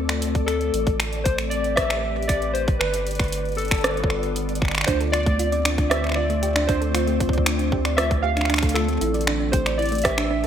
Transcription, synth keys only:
0.00 0.45 A4 medium
0.46 0.95 A4 medium
1.24 1.36 C5 medium
1.50 1.75 D5 medium
1.76 2.30 E5 loud
2.28 2.52 D5 loud
2.53 2.65 C5 medium
2.79 3.54 B4 medium
3.57 4.57 A4 medium
4.86 4.98 C5 medium
5.12 5.93 D5 medium
5.90 6.17 E5 loud
6.15 6.70 D5 loud
6.67 8.01 C5 medium
7.97 8.09 E5 loud
8.22 8.76 F5 loud
8.74 9.55 A4 medium
9.52 9.79 C5 medium
9.78 10.05 D5 medium
10.04 10.47 E5 loud

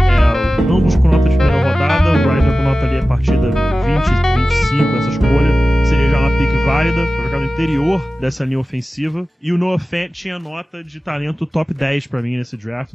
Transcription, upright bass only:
0.00 0.17 F1 medium
0.17 0.31 C2 medium
0.33 muted upright bass stroke soft
0.44 0.53 A1 medium
0.51 0.60 F1 medium
0.60 0.68 D#1 medium
0.68 0.94 F1 medium
0.95 1.44 C2 medium
1.46 1.95 F#2 medium
1.99 2.36 F2 medium
2.40 2.49 D#2 medium
2.50 2.99 C2 medium
3.01 3.40 C2 medium
3.42 3.51 G2 medium
3.52 4.03 F#1 medium
4.06 4.59 F1 medium
4.62 5.18 A1 medium
5.21 8.28 A#1 medium

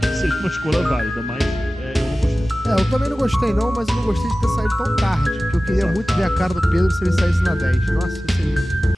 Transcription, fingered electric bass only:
0.03 0.22 A#1 medium
0.72 0.91 A#1 loud
1.40 1.59 E1 loud
1.95 2.14 E1 loud
2.23 2.45 A1 medium
2.65 2.75 A2 medium
2.77 2.99 A2 loud
3.20 3.30 A1 medium
3.33 3.55 B1 loud
3.88 4.00 A2 loud
4.16 4.27 E2 medium
4.31 4.41 G#1 medium
4.43 4.65 A1 loud
4.85 4.96 A2 loud
4.98 5.20 A2 loud
5.41 5.51 A1 medium
5.53 5.75 B1 medium
6.09 6.20 A2 loud
6.36 6.47 E2 medium
6.51 6.61 E1 medium
6.63 6.85 F1 loud
7.06 7.16 F2 loud
7.18 7.40 F2 loud
7.60 7.71 F1 loud
7.73 7.95 A1 medium
8.28 8.40 F2 loud
8.56 8.67 C2 medium
8.70 8.81 E1 medium
8.83 8.95 F1 medium

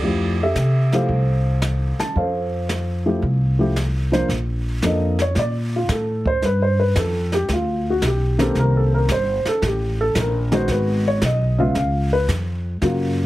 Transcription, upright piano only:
0.00 0.36 F3 medium
0.00 0.36 A3 medium
0.00 0.41 A4 medium
0.00 0.43 D5 medium
0.04 0.37 E4 soft
0.04 0.37 G4 medium
0.43 0.93 G4 medium
0.43 0.94 A4 medium
0.43 0.96 E5 medium
0.93 1.08 F3 medium
0.93 1.08 A3 medium
0.93 1.08 E4 medium
0.93 1.09 G4 medium
0.93 1.97 A4 medium
0.93 1.97 C5 medium
0.93 1.96 F5 medium
2.00 2.17 A5 medium
2.17 4.10 A4 medium
2.17 4.10 C5 medium
2.17 4.09 F5 medium
3.06 3.21 F3 medium
3.06 3.21 A3 medium
3.06 3.21 E4 soft
3.06 3.21 G4 medium
3.59 3.74 F3 medium
3.59 3.74 A3 medium
3.59 3.75 E4 soft
3.59 3.75 G4 medium
4.12 4.27 F3 medium
4.12 4.28 A#3 medium
4.12 4.28 D4 medium
4.12 4.28 C5 medium
4.82 5.16 F3 medium
4.82 5.16 A#3 soft
4.82 5.16 D4 soft
4.82 5.16 A4 medium
4.82 5.20 D#5 medium
5.22 5.37 C#5 medium
5.39 5.73 D5 medium
5.76 5.90 F4 medium
5.91 6.26 A4 medium
6.27 6.43 C5 medium
6.45 6.61 B4 medium
6.62 6.78 C5 medium
6.79 6.96 B4 medium
6.99 7.33 A4 medium
7.34 7.49 G4 medium
7.53 7.87 F4 medium
7.90 8.04 F#4 medium
8.06 8.39 G4 medium
8.38 9.05 D#3 medium
8.38 9.05 A#3 medium
8.38 9.06 C4 medium
8.38 9.06 G4 medium
8.38 8.56 A4 medium
8.59 8.75 A#4 medium
8.77 8.92 A4 medium
8.94 9.10 A#4 medium
9.12 9.46 C5 medium
9.48 9.63 A4 medium
9.66 10.00 G4 medium
10.01 10.16 A4 medium
10.19 10.53 A#4 medium
10.52 11.18 D#3 medium
10.52 11.19 G#3 medium
10.52 11.19 B3 medium
10.52 11.19 F#4 medium
10.52 10.69 C5 medium
10.71 11.06 B4 medium
11.08 11.23 C#5 medium
11.26 11.59 D#5 medium
11.58 11.73 C#3 medium
11.58 11.74 G#3 medium
11.58 11.74 B3 medium
11.58 11.74 F4 medium
11.58 11.75 E5 medium
11.77 12.12 F5 medium
12.13 12.22 B4 medium
12.82 13.26 C#3 medium
12.82 13.26 A#3 soft
12.82 13.26 F4 medium
12.82 13.26 F#4 soft

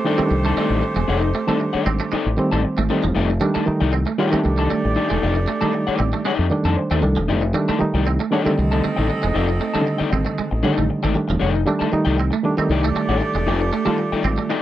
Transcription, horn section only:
0.00 2.86 A3 medium
0.00 2.86 C4 medium
0.00 2.86 G4 medium
0.00 2.86 C5 loud
4.19 6.99 A3 medium
4.19 6.99 D4 medium
4.19 6.99 G4 medium
4.19 6.99 D5 medium
8.31 11.11 C4 medium
8.31 11.11 D#4 medium
8.31 11.11 A4 medium
8.31 11.11 D#5 medium
12.43 14.61 A3 medium
12.43 14.61 D4 medium
12.43 14.61 G4 medium
12.43 14.61 D5 medium

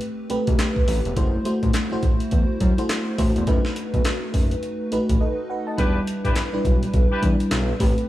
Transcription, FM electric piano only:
0.00 0.30 A3 medium
0.00 0.30 C4 medium
0.00 0.30 G4 medium
0.00 0.31 B4 loud
0.30 1.03 A3 medium
0.30 1.03 C4 medium
0.30 1.03 G4 medium
0.30 1.03 B4 loud
1.16 1.41 A3 medium
1.16 1.41 E4 medium
1.16 1.41 F#4 medium
1.16 1.42 C5 loud
1.45 1.82 A3 medium
1.45 1.82 E4 medium
1.45 1.82 F#4 medium
1.45 1.82 C5 loud
1.91 2.59 A3 medium
1.91 2.59 E4 medium
1.91 2.59 F#4 medium
1.91 2.60 C5 loud
2.78 3.12 A3 medium
2.78 3.12 E4 medium
2.78 3.12 F#4 medium
2.78 3.12 C5 loud
3.18 3.43 A3 medium
3.18 3.43 E4 medium
3.18 3.43 F#4 medium
3.18 3.44 C5 loud
3.47 4.42 A3 loud
3.47 4.43 D#4 medium
3.47 4.43 F#4 medium
3.47 4.43 B4 loud
4.92 5.65 A3 medium
4.92 5.65 D#4 medium
4.92 5.65 F#4 medium
4.92 5.21 B4 loud
5.21 5.48 A4 medium
5.21 5.48 D#5 medium
5.50 5.67 B4 medium
5.50 5.66 F#5 medium
5.67 5.95 D#5 medium
5.67 5.94 A5 medium
5.78 6.37 G3 medium
5.78 6.37 D4 medium
5.78 6.37 E4 medium
5.78 6.37 B4 medium
6.53 7.12 G3 medium
6.53 7.12 D4 medium
6.53 7.12 E4 medium
6.53 7.12 B4 loud
7.22 7.72 G3 medium
7.22 7.72 D4 medium
7.22 7.72 E4 medium
7.22 7.72 B4 medium
7.79 8.09 A3 medium
7.79 8.09 C4 medium
7.79 8.09 G4 medium
7.79 8.09 B4 loud

